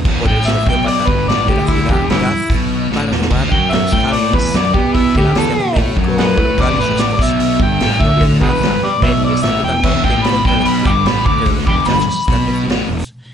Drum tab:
CC |x---------------|----------------|x---------------|----------------|
HH |----o---o---o---|o---o---o-------|----o---o---o---|o---o---o---o---|
SD |----o-o-----o---|----o-------o-oo|-o--o-o-----o---|----o-------o---|
BD |o-o---o---o---o-|o-o-----o-------|o-o---o---o---o-|o-o-----o-o---o-|

CC |x---------------|----------------|x---------------|----------------|
HH |----o---o---o---|o---o---o---o---|----o---o---o---|o---o---o---o---|
SD |-o--o-------o---|----o-------o---|----o-o-----o---|-o--o-------o---|
BD |o-----o---o---o-|o-o-----o-------|o-o---o---o---o-|o-o-----o-------|